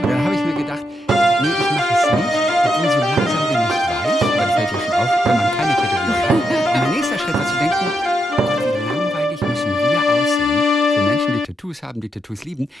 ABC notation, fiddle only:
X:1
M:3/4
L:1/16
Q:1/4=173
K:Dphr
V:1 name="Fiddle"
z12 | F4 G4 F3 D | E2 E2 F2 E2 D2 G2 | F E3 F4 F2 E2 |
D2 F2 E2 E2 F2 G/2 F/2 G | F2 F2 G2 G2 F4 | E2 E2 F4 D2 F2 | F4 G4 F3 D |
D4 D6 z2 | D12- | D12 |]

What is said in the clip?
Und dann habe ich mir gedacht, nee, ich mache es nicht, obwohl so langsam bin ich weich. Man fällt ja schon auf, wenn man keine Tätowierung hat. Und mein nächster Schritt war zu denken, Gott, wie langweilig müssen wir aussehen für Menschen, die Tattoos haben, die Tattoos lieben.